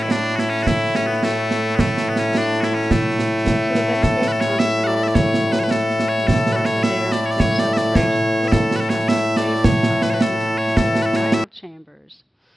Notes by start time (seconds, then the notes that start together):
Already playing: A2 A3 E4
0.03 E4
0.11 D4, snare
0.29 snare
0.36 E4 F#4, snare
0.50 C#4
0.63 F#4, concert bass drum, snare
0.67 E4
0.86 snare
0.95 C#4, snare
1.06 B3
1.14 B3, snare
1.23 A3, snare
1.51 snare
1.70 snare
1.76 A3 B3, concert bass drum, snare
1.97 snare
2.09 B3
2.16 C#4, snare
2.35 D4, snare
2.54 snare
2.61 E4 F#4, snare
2.74 C#4
2.82 snare
2.91 A3, concert bass drum, snare
3.10 snare
3.19 snare
3.38 snare
3.47 concert bass drum, snare
3.75 snare
3.94 snare
4.03 A4, concert bass drum, snare
4.22 snare
4.28 B4, snare
4.32 A4
4.40 C#5, snare
4.50 snare
4.59 E5, snare
4.84 D5 F#5
4.95 D5
5.04 E5, snare
5.08 D5
5.15 C#5, concert bass drum, snare
5.34 snare
5.52 B4, snare
5.59 C#5
5.64 B4
5.71 A4, snare
5.90 snare
6.00 snare
6.09 C#5
6.18 snare
6.27 A4, concert bass drum, snare
6.46 snare
6.52 A4 B4, snare
6.65 C#5, snare
6.75 snare
6.83 E5, snare
7.12 D5, snare
7.21 D5
7.26 C#5
7.31 D5, snare
7.40 C#5, concert bass drum, snare
7.58 D5, snare
7.73 E5, snare
7.78 D5
7.95 C#5, concert bass drum, snare
8.15 snare
8.43 snare
8.48 E5
8.52 A4, concert bass drum, snare
8.71 snare
8.76 B4
8.80 A4, snare
8.89 C#5, snare
9.00 snare
9.09 E5, snare
9.36 D5, snare
9.45 D5
9.55 snare
9.64 C#5, concert bass drum, snare
9.83 snare
10.02 B4, snare
10.10 B4 C#5
10.21 A4, snare
10.39 snare
10.58 C#5
10.68 snare
10.77 A4, concert bass drum, snare
10.95 snare
11.02 A4 B4
11.13 C#5, snare
11.23 snare
11.32 E5, snare